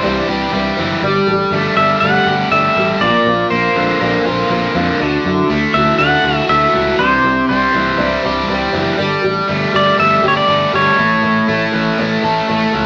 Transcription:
Already playing: C3 E3 C5
0.02 C2 C3 E3 G3 D4 E4 C5
0.27 C2 G3 D4 E4 G4 B4 C5
0.52 C2 G3 D4 E4 C5
0.77 F#1 E3 G3 D4 E4 C5
1.02 G1 G3 D4 G4 A4
1.27 A1 D4 G4 A4
1.51 G1 G3 A3 D4 G4 A4
1.77 G1 G3 D4 G4 A4 E5
2.00 G1 G3 A3 D4 G4 F#5
2.04 A4
2.25 G1 G4 A4
2.30 D4
2.51 G1 G3 A3 D4 G4 A4 E5
2.76 A1 G3 D4 G4 A4
3.00 A#1 A#2 D3 A#3 C4 F4 C5 D5
3.26 A#1 A#3 C4 F4 C5
3.50 A#1 A#3 C4 F4 C5
3.76 A#1 D3 A#3 C4 F4 C5
4.00 A#1 A#2 D3 A#3 C4 F4 C5
4.25 A#1 A#3 C4 F4 C5
4.49 A#1 A#3 C4 F4 C5
4.74 F2 D3 A#3 C4 F4 C5
4.99 D2 D3 A3 E4 F#4 A4
5.24 F#2 E4 F#4 A4
5.48 D2 A3 E4
5.52 F#4 A4
5.74 D2 E3 E4 F#4 A4 E5
5.98 D2 D3 A3 E4 F#4 A4 F#5
6.24 D2 E4 F#4 A4
6.49 D2 A3 E4 F#4 A4 E5
6.74 C#2 E3 E4 F#4 A4
6.98 C2 C3 E3 G3 D4 E4 C5
7.23 C2 G3 D4 E4 C5
7.49 C2 G3 D4 E4 C5
7.72 C2 E3 G3 D4 E4 C5
7.97 C2 C3 E3 G3 D4 E4 C5
8.23 C2 G3 D4 E4 G4 C5
8.48 C2 G3 D4 E4 C5
8.72 F#1 E3 G3 D4 E4 C5
8.97 G1 G3 D4 G4 A4
9.22 A1 D4 G4 A4
9.47 G1 G3 A3 D4 G4 A4
9.72 G1 G3 D4 G4 A4 D5
9.97 G1 G3 A3 D4 G4 A4 E5
10.22 G1 D4 G4 A4
10.28 C#5
10.37 D5
10.46 G1 G3 A3 D4 G4 A4
10.72 G1 G3 D4 G4 A4 C#5
10.97 A1 A2 E3 A3 C#4 E4 A4
11.21 A1 A3 C#4 E4 A4
11.47 A1 A3 C#4 E4 A4
11.72 A1 E3 A3 C#4 E4 A4
11.98 A1 A2 E3 A3 C#4 E4 A4
12.23 A1 A3 C#4 E4 A4
12.48 A1 A3 C#4 E4 A4
12.72 C#2 E3 A3 C#4 E4 A4

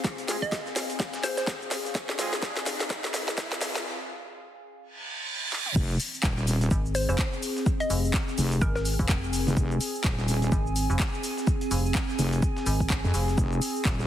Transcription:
Already playing: C4 G#4 F5 G#5, riser
0.04 kick, snare, shaker
0.18 closed hi-hat, shaker
0.28 G#3 C4 F4 G#4, snare, open hi-hat, shaker
0.42 D#5, kick, shaker
0.52 kick, snare, shaker
0.66 snare, shaker
0.76 snare, open hi-hat, shaker
0.90 closed hi-hat, shaker
1.00 kick, snare, shaker
1.14 snare, shaker
1.23 C5, snare, open hi-hat, shaker
1.37 C5, snare, shaker
1.47 kick, snare, shaker
1.62 shaker
1.71 snare, open hi-hat, shaker
1.85 snare, shaker
1.95 kick, snare, shaker
2.09 snare, shaker
2.19 G#3 C4 F4 G#4, snare, open hi-hat, shaker
2.33 snare, shaker
2.42 kick, snare, shaker
2.56 snare, shaker
2.66 snare, open hi-hat, shaker
2.80 snare, closed hi-hat, shaker
2.90 kick, snare, shaker
3.04 snare, shaker
3.14 snare, open hi-hat, shaker
3.28 snare, shaker
3.38 kick, snare, shaker
3.52 snare, shaker
3.61 snare, open hi-hat, shaker
3.75 snare, shaker
4.81 reverse cymbal
5.52 snare
5.66 mid tom
5.76 F1 C4, kick, crash, shaker
5.90 shaker
6.00 open hi-hat, shaker
6.14 G#4, shaker
6.23 D#1, kick, snare, clap, shaker
6.37 snare, shaker
6.47 open hi-hat, shaker
6.61 closed hi-hat, shaker
6.71 G#1, kick, shaker
6.86 shaker
6.95 C5, open hi-hat, shaker
7.09 F1 C5, shaker
7.19 kick, snare, clap, shaker
7.33 shaker
7.42 open hi-hat, shaker
7.48 G#5
7.57 snare, shaker
7.66 kick, shaker
7.80 D#5, closed hi-hat, shaker
7.90 F1, open hi-hat, shaker
8.05 shaker
8.14 kick, snare, clap, shaker
8.28 snare, shaker
8.38 F1, snare, open hi-hat, shaker
8.52 closed hi-hat, shaker
8.61 G#1 A#4, kick, shaker
8.76 A#4, snare, shaker
8.85 open hi-hat, shaker
8.99 F1, kick, shaker
9.09 kick, snare, clap, shaker
9.24 shaker
9.33 open hi-hat, shaker
9.47 F1, snare, shaker
9.57 F1, kick, shaker
9.71 shaker
9.81 open hi-hat, shaker
9.95 shaker
10.04 D#1, kick, snare, clap, shaker
10.18 snare, shaker
10.28 open hi-hat, shaker
10.42 closed hi-hat, shaker
10.52 G#1, kick, shaker
10.67 shaker
10.76 open hi-hat, shaker
10.90 F1, shaker
11.00 kick, snare, clap, shaker
11.14 shaker
11.23 open hi-hat, shaker
11.37 snare, shaker
11.47 kick, shaker
11.61 closed hi-hat, shaker
11.71 F1, open hi-hat, shaker
11.86 shaker
11.95 kick, snare, clap, shaker
12.09 snare, shaker
12.19 F1, snare, open hi-hat, shaker
12.33 closed hi-hat, shaker
12.42 kick, shaker
12.57 snare, shaker
12.66 G#1, open hi-hat, shaker
12.80 kick, shaker
12.90 kick, snare, clap, shaker
13.04 F2, shaker
13.14 F1, open hi-hat, shaker
13.28 snare, shaker
13.38 F1, kick, shaker
13.52 shaker
13.62 open hi-hat, shaker
13.76 shaker
13.85 D#1, kick, snare, clap, shaker
13.99 snare, shaker

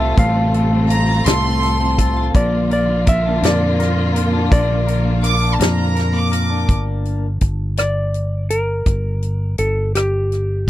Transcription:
Already playing: C2 A2 C3 G3 A3 C4 F4 A4 E5
0.00 F4
0.17 A1 A2 A4 F5, kick, closed hi-hat
0.36 C4
0.54 A4, closed hi-hat
0.73 C4
0.89 A#5, closed hi-hat
1.09 F4
1.25 C2 A2 A4 C6, snare, closed hi-hat
1.44 C4
1.62 A4, snare, closed hi-hat
1.81 C4
1.98 A4, kick, closed hi-hat
2.16 F4
2.34 A#1 A#2 D3 F3 A#3 F4 A#4 D5, kick, closed hi-hat
2.53 A#3
2.71 A#4 D5, closed hi-hat
2.89 A#3
3.07 A#4 E5, kick, closed hi-hat
3.26 D4
3.42 F2 A#2 A#4 D5, snare, closed hi-hat
3.61 A#3
3.80 A#4, snare, closed hi-hat
3.97 A#3
4.15 A#4, closed hi-hat
4.33 D4
4.51 A#1 A#2 A#4 D5, kick, closed hi-hat
4.69 A#3
4.87 A#4, closed hi-hat
5.05 A#3
5.23 A#4 D6, closed hi-hat
5.41 D4
5.53 A5
5.59 F2 A#2 A#4 A#5, snare, closed hi-hat
5.77 A#3
5.95 A#4, snare, closed hi-hat
6.13 A#3 D6
6.32 A#4, closed hi-hat
6.50 D4
6.69 G1, kick, closed hi-hat
7.05 closed hi-hat
7.41 G1, kick, closed hi-hat
7.77 D5, cross-stick, closed hi-hat
8.14 closed hi-hat
8.50 A#4, closed hi-hat
8.86 G1, kick, closed hi-hat
9.22 closed hi-hat
9.58 G1 A4, closed hi-hat
9.95 G4, cross-stick, closed hi-hat
10.32 cross-stick, closed hi-hat

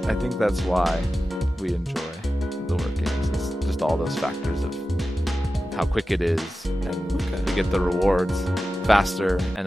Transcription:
Already playing: F#3 C#4 F4 A#4 C#5
0.03 F#1 F#3 C#4 F4 A#4, kick, closed hi-hat
0.20 closed hi-hat
0.31 closed hi-hat
0.49 A#1, closed hi-hat
0.58 kick, snare, closed hi-hat
0.76 G#1, closed hi-hat
0.86 F#1, snare, clap, closed hi-hat
1.03 kick, closed hi-hat
1.14 F1, kick, closed hi-hat
1.30 F#3 C#4 F4 A#4, closed hi-hat
1.41 C#2, kick, closed hi-hat
1.58 closed hi-hat
1.68 C#3, kick, closed hi-hat
1.86 C#3, closed hi-hat
1.96 snare, clap, closed hi-hat
2.13 closed hi-hat
2.24 C#2 G#3 C#4 F4 B4, closed hi-hat
2.41 G#3 C#4 F4 B4, closed hi-hat
2.52 closed hi-hat
2.69 F2, closed hi-hat
2.79 kick, snare, closed hi-hat
2.96 D#2, closed hi-hat
3.06 C#2 G#3 C#4 F4 B4, snare, clap, closed hi-hat
3.24 kick, closed hi-hat
3.33 B1 G#3 C#4 F4 A#4, kick, closed hi-hat
3.51 closed hi-hat
3.61 C#2, closed hi-hat
3.79 closed hi-hat
3.88 C#3 G#3 C#4 F4 G#4, kick, closed hi-hat
4.05 C#3 G#3 C#4 F4 B4, closed hi-hat
4.17 snare, clap, closed hi-hat
4.34 closed hi-hat
4.43 C#2 G#3 C#4 F4 B4, kick, closed hi-hat
4.62 closed hi-hat
4.72 closed hi-hat
4.89 F2, closed hi-hat
4.99 kick, snare, closed hi-hat
5.17 D#2, closed hi-hat
5.27 C#2 G#5, snare, clap, closed hi-hat
5.44 kick, closed hi-hat
5.55 B1 D#5, kick, closed hi-hat
5.72 G#3 C#4 F4 B4, closed hi-hat
5.82 F#1, kick, closed hi-hat
5.99 closed hi-hat
6.09 F#2, kick, closed hi-hat
6.27 F#2, closed hi-hat
6.38 snare, clap, closed hi-hat
6.54 closed hi-hat
6.64 F#1 F#3 C#4 F4 A#4, closed hi-hat
6.81 F#3 C#4 F4 A4, closed hi-hat
6.89 A#4, closed hi-hat
7.10 A#1, closed hi-hat
7.19 kick, snare, closed hi-hat
7.37 G#1, closed hi-hat
7.47 F#1 F#3 C#4 F4 A#4, snare, clap, closed hi-hat
7.64 kick, closed hi-hat
7.73 F1 F#3 C#4 F4 A#4, kick, closed hi-hat
7.92 closed hi-hat
8.02 F#1, closed hi-hat
8.19 closed hi-hat
8.29 F#2 F#3 C#4 F4 A#4, kick, closed hi-hat
8.46 F#2 F#3 C#4 F4 A#4, closed hi-hat
8.57 snare, clap, closed hi-hat
8.74 closed hi-hat
8.84 F#1 F#3 C#4 F4 A#4, kick, closed hi-hat
9.01 closed hi-hat
9.12 closed hi-hat
9.29 A#1, closed hi-hat
9.39 kick, snare, closed hi-hat

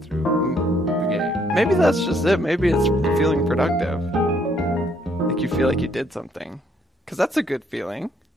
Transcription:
0.11 D#2
0.25 F3 A#3 D#4 F4
0.43 muted fingered electric bass stroke
0.56 F2 F3 A#3 D#4 G#4
0.87 F3 D#5
1.19 G5
1.35 G#2
1.50 G#5
1.65 F2 F3 A#3 D#4 A#4
2.11 F2
2.58 C2
2.72 F3 A#3 D#4 G#4
3.03 F2 F3 A#3 D#4 G#4
3.35 F2
3.69 F5
3.82 F2
4.13 F2 F3 A#3 D#4 G#4 G5
4.29 G#5
4.45 C#5
4.58 F2 F5
4.77 A#5
5.06 F2
5.19 F3 A#3 D#4 G#4
5.38 muted fingered electric bass stroke
5.51 F1 F3 A#3 D#4 G#4

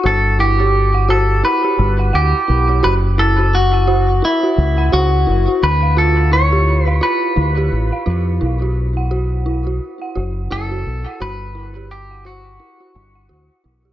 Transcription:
0.04 G1 F#4 A4
0.39 E4 G4
0.60 G4
0.94 F#5
1.09 F#4 A4
1.43 E4 B4
1.64 G4
1.79 G1
1.99 F#5
2.13 D2 G4 F#5
2.48 B1 E4
2.69 G4
2.83 F#1 F#4 B4
3.18 E4 A4
3.39 F#4
3.55 F#4
3.74 F#5
3.87 F#4
4.22 E4
4.43 F#4
4.58 C#2
4.78 F#5
4.92 C#2 F#4
5.27 F#1 E4
5.48 F#4
5.63 D2 B4
5.83 F5
5.97 F4 A4
6.31 E4 C#5
6.52 G4
6.86 B4 F5
7.01 F4 B4
7.36 D2 E4
7.57 G4
7.72 A1
7.93 F5
8.06 F2 F4
8.41 B1 E4
8.62 F#4
8.97 F#5
9.11 F#4
9.46 E4
9.67 F#4
10.02 F#5
10.15 F#1 F#4
10.51 F#1 E4 A4
10.71 F#4
10.86 B1
11.06 F#5
11.20 G1 F#4 B4
11.55 E4
11.76 G4
11.91 G4
12.11 F#5
12.25 F#4
12.60 E4
12.80 F#4
12.95 G1
13.15 F#5
13.29 D2 F#4
13.64 B1 E4
13.85 G4

